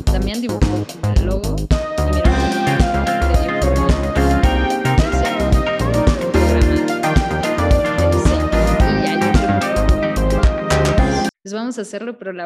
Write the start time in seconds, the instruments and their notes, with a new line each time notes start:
0.07 analog synth bass G#1, kick, closed hi-hat
0.22 closed hi-hat
0.34 closed hi-hat
0.49 analog synth bass G#2, closed hi-hat
0.62 analog synth bass G#2, kick, snare, clap
0.76 closed hi-hat
0.89 closed hi-hat
1.03 analog synth bass G#2, closed hi-hat
1.16 analog synth bass G#1, kick, closed hi-hat
1.31 closed hi-hat
1.44 analog synth bass G#1, closed hi-hat
1.58 closed hi-hat
1.71 analog synth lead D#5, kick, snare, clap
1.98 analog synth bass D2, closed hi-hat
2.13 closed hi-hat
2.24 analog synth bass C#2, string machine C#3 F3 G#3 F4 C5, tine electric piano G#3 C4 C#4 F4 C5, clean electric guitar G#3 C4 F4, analog synth lead G5, kick, crash
2.40 closed hi-hat
2.52 muted clean electric guitar stroke, closed hi-hat
2.67 analog synth bass C#3, clean electric guitar G#3 C4 F4, closed hi-hat
2.80 analog synth lead F5, kick, snare, clap
2.94 analog synth bass C#2, muted clean electric guitar stroke, closed hi-hat
3.07 clean electric guitar G#3 C4 F4, closed hi-hat
3.21 analog synth bass C#2, muted clean electric guitar stroke, closed hi-hat
3.34 analog synth lead D#5, muted clean electric guitar stroke, kick, closed hi-hat
3.49 clean electric guitar G#3 C4 F4
3.61 analog synth bass C2, analog synth lead C#5, muted clean electric guitar stroke, closed hi-hat
3.76 analog polysynth F3 C#4 G#4, muted clean electric guitar stroke, closed hi-hat
3.89 analog synth bass C#2, analog synth lead D#5, muted clean electric guitar stroke, kick, snare, clap
4.03 muted clean electric guitar stroke, closed hi-hat
4.15 analog synth bass C#2, analog polysynth F3 C#4 G#4, clean electric guitar G#3 C4 F4, tine electric piano G#3 C4 C#4 F4 C5, analog synth lead F5, open hi-hat
4.30 clean electric guitar G#3 C4 F4, closed hi-hat
4.43 analog synth bass C2, string machine D#3 G3 A#3 G4, tine electric piano A#3 C4 D#4 G4 C5, clean electric guitar C4 D#4 A#4, analog synth lead G5, kick, closed hi-hat
4.70 muted clean electric guitar stroke, closed hi-hat
4.85 analog synth bass C3, clean electric guitar C4 D#4 A#4, closed hi-hat
4.98 analog synth lead F5, kick, snare, clap
5.12 analog synth bass C2, muted clean electric guitar stroke, closed hi-hat
5.25 clean electric guitar C4 D#4 A#4, closed hi-hat
5.39 analog synth bass C2, muted clean electric guitar stroke, closed hi-hat
5.52 analog synth lead D#5, muted clean electric guitar stroke, kick, closed hi-hat
5.67 clean electric guitar C4 D#4 A#4
5.79 analog synth bass A#1, analog synth lead D5, muted clean electric guitar stroke, closed hi-hat
5.94 analog polysynth G3 D#4 A#4, muted clean electric guitar stroke, closed hi-hat
6.07 muted clean electric guitar stroke, kick, snare, clap
6.20 analog synth lead C5, muted clean electric guitar stroke, closed hi-hat
6.34 analog synth bass D#2, string machine F3 D#4 F4, clean electric guitar G3 D4 F4, analog polysynth G3 F4 A#4, tine electric piano A#3 D#4 F4 G4 D5, open hi-hat
6.49 clean electric guitar G3 D4 F4, closed hi-hat
6.62 clean electric guitar G3 D4 F4, kick, closed hi-hat
6.76 closed hi-hat
6.88 analog synth lead F5, muted clean electric guitar stroke, closed hi-hat
7.03 analog synth bass D#3, clean electric guitar G3 D4 F4, analog synth lead G5, closed hi-hat
7.16 kick, snare, clap
7.30 analog synth bass D#2, muted clean electric guitar stroke, closed hi-hat
7.43 clean electric guitar G3 D4 F4, analog synth lead D#5, closed hi-hat
7.58 analog synth bass F2, analog synth lead D5, muted clean electric guitar stroke, closed hi-hat
7.70 muted clean electric guitar stroke, kick, closed hi-hat
7.85 clean electric guitar G3 D4 F4, closed hi-hat
7.98 analog synth bass F2, muted clean electric guitar stroke, closed hi-hat
8.12 analog polysynth G3 F4 A#4, muted clean electric guitar stroke, closed hi-hat
8.25 analog synth bass D#2, analog synth lead D#5, muted clean electric guitar stroke, kick, snare, clap
8.40 muted clean electric guitar stroke, closed hi-hat
8.52 analog synth bass A1, clean electric guitar G3 D4 F4, analog polysynth G3 F4 A#4, open hi-hat
8.67 clean electric guitar G3 D4 F4, closed hi-hat
8.79 analog synth bass G#1, tine electric piano G#3 C4 D#4 G4 C5, string machine G#3 G4 C5, clean electric guitar C4 D#4 G4, analog synth lead G5, kick, closed hi-hat
9.07 muted clean electric guitar stroke, closed hi-hat
9.21 analog synth bass G#2, clean electric guitar C4 D#4 G4, closed hi-hat
9.34 analog synth lead F5, muted clean electric guitar stroke, kick, snare, clap
9.49 analog synth bass G2, muted clean electric guitar stroke
9.61 clean electric guitar C4 D#4 G4, analog synth lead D#5, closed hi-hat
9.76 analog synth bass G#1, muted clean electric guitar stroke, closed hi-hat
9.88 muted clean electric guitar stroke, kick, closed hi-hat
10.03 clean electric guitar C4 D#4 G4
10.16 analog synth bass G#1, analog synth lead C5, muted clean electric guitar stroke, closed hi-hat
10.30 analog polysynth G#3 G4 C5, muted clean electric guitar stroke, closed hi-hat
10.38 analog synth lead F5
10.43 analog synth lead D#5, muted clean electric guitar stroke, kick, clap
10.58 muted clean electric guitar stroke
10.70 analog synth bass D2, analog polysynth G#3 G4 C5, clean electric guitar C4 D#4 G4, clap
10.85 clean electric guitar C4 D#4 G4, clap
10.97 analog synth bass C#2, string machine C#3 F3 F4, tine electric piano G#3 C4 C#4 F4 C5, clean electric guitar C4 F4 G#4, analog synth lead G5, kick, splash
11.25 muted clean electric guitar stroke, closed hi-hat